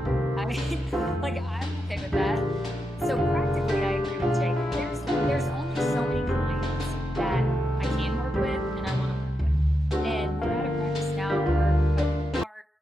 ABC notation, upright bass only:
X:1
M:4/4
L:1/8
Q:"Swing" 1/4=116
K:Fmix
V:1 name="Upright bass" clef=bass
C,,3 z F,,3 A,,, | B,,,3 _A,,, F,,,3 z | =B,,,2 _B,,,2 F,,,3 _G,,, | F,,,4 C,,4 |
A,,,2 C,,2 D,,3 z | G,,,4 D,,3 _G,,, |]